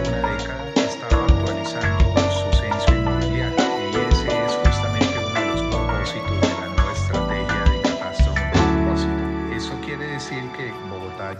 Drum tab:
HH |x-x-x-x-x-x-x-x-|x-x-x-x-x-x-x-x-|x-x-x-oxx-x-x-ox|----------------|
SD |----o-------o--o|----o----o--o---|----o-------o---|o---------------|
FT |----------------|----------------|----------------|o---------------|
BD |------oo---o--o-|o------o--o-----|------o----o--o-|----------------|